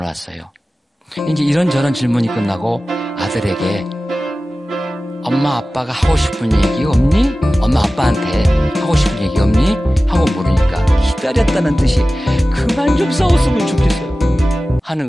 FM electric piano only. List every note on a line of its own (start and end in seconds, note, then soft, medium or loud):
1.17 3.56 F3 medium
1.17 3.56 D4 medium
1.17 3.56 E4 medium
1.17 3.57 C5 medium
3.59 5.98 F3 medium
3.59 5.99 D4 medium
3.59 5.99 E4 medium
3.59 5.99 C5 medium
6.63 7.30 F3 medium
6.63 7.30 D4 medium
6.63 7.30 E4 medium
6.63 7.30 C5 loud
7.42 7.93 F3 medium
7.42 7.93 D4 medium
7.42 7.93 E4 medium
7.42 7.93 D5 medium
8.02 8.67 F3 medium
8.02 8.67 D4 medium
8.02 8.67 E4 medium
8.02 8.68 C5 loud
8.74 9.29 F3 medium
8.74 9.29 D4 medium
8.74 9.29 E4 medium
8.74 9.30 C5 loud
9.35 10.02 F3 medium
9.35 10.02 D4 medium
9.35 10.02 E4 medium
9.35 10.03 C5 medium
10.14 10.65 F3 medium
10.14 10.65 D4 medium
10.14 10.65 E4 medium
10.14 10.27 C5 loud
10.44 10.57 E5 medium
10.44 10.56 C6 medium
10.57 10.75 C5 medium
10.57 10.74 A5 medium
10.76 11.05 A4 medium
10.76 11.04 F5 medium
11.47 12.14 E3 medium
11.47 12.14 C4 medium
11.47 12.14 D4 medium
11.47 12.15 B4 loud
12.26 12.77 E3 medium
12.26 12.77 C4 medium
12.26 12.78 D4 medium
12.26 12.78 B4 medium
12.87 13.52 E3 loud
12.87 13.52 C4 medium
12.87 13.52 D4 medium
12.87 13.52 B4 loud
13.60 14.14 E3 medium
13.60 14.14 C4 medium
13.60 14.14 D4 medium
13.60 14.15 G4 loud
14.20 14.79 E3 medium
14.20 14.79 C4 medium
14.20 14.79 D4 medium
14.20 14.79 B4 medium